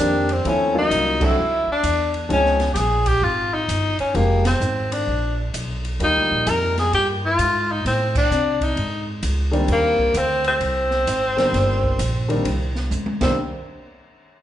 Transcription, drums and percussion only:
0.29 ride soft
0.45 kick soft
0.45 ride medium
0.91 kick soft
0.91 hi-hat pedal medium
0.91 ride medium
1.21 kick medium
1.21 crash medium
1.84 kick soft
1.84 hi-hat pedal medium
1.84 ride medium
2.14 ride soft
2.30 kick soft
2.30 ride medium
2.45 snare soft
2.59 snare soft
2.59 ride soft
2.75 kick soft
2.75 snare soft
2.75 hi-hat pedal medium
2.75 ride medium
3.06 kick medium
3.06 ride medium
3.22 kick soft
3.69 kick soft
3.69 hi-hat pedal medium
3.69 ride medium
3.99 ride soft
4.15 kick soft
4.15 ride medium
4.45 snare medium
4.45 ride medium
4.61 hi-hat pedal medium
4.92 ride medium
5.07 kick soft
5.54 kick soft
5.54 hi-hat pedal medium
5.54 ride medium
5.85 ride soft
6.00 kick soft
6.00 ride medium
6.47 kick soft
6.47 hi-hat pedal medium
6.47 ride medium
6.77 snare soft
6.77 ride soft
6.93 kick soft
6.93 ride medium
7.39 kick soft
7.39 hi-hat pedal medium
7.39 ride medium
7.85 kick soft
7.85 snare soft
7.85 ride medium
8.15 kick medium
8.15 crash medium
8.31 hi-hat pedal medium
8.61 kick medium
8.61 ride soft
8.77 ride soft
9.23 kick soft
9.23 hi-hat pedal medium
9.23 ride medium
9.53 ride soft
9.68 kick soft
9.68 ride medium
9.99 kick soft
10.14 hi-hat pedal medium
10.14 ride medium
10.44 ride soft
10.61 kick soft
10.61 ride medium
10.91 snare soft
11.07 kick soft
11.07 hi-hat pedal medium
11.07 ride medium
11.38 snare medium
11.38 ride soft
11.53 kick soft
11.53 snare soft
11.53 ride medium
11.83 kick medium
11.99 kick soft
11.99 hi-hat pedal medium
11.99 ride medium
12.30 ride soft
12.45 kick soft
12.45 ride medium
12.75 snare soft
12.91 hi-hat pedal medium
12.91 high tom soft
13.06 high tom medium
13.21 kick medium
13.21 snare medium
13.21 crash medium

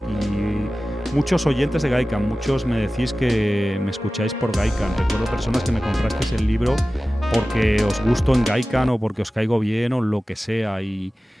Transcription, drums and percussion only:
0.21 snare soft
1.06 snare soft
2.46 snare soft
3.30 snare soft
4.54 kick loud
4.54 closed hi-hat medium
4.54 crash loud
4.98 kick loud
5.10 snare loud
5.10 closed hi-hat medium
5.26 closed hi-hat soft
5.54 snare medium
5.54 closed hi-hat medium
5.66 kick medium
5.66 closed hi-hat medium
5.94 snare soft
6.10 closed hi-hat soft
6.22 snare loud
6.22 closed hi-hat medium
6.38 kick loud
6.38 closed hi-hat medium
6.66 closed hi-hat soft
6.78 kick loud
6.78 closed hi-hat medium
7.34 snare loud
7.34 closed hi-hat medium
7.50 closed hi-hat soft
7.62 kick loud
7.78 snare medium
7.78 closed hi-hat medium
7.90 closed hi-hat medium
8.18 kick loud
8.34 snare soft
8.34 closed hi-hat soft
8.46 snare loud
8.46 closed hi-hat medium
8.63 closed hi-hat medium

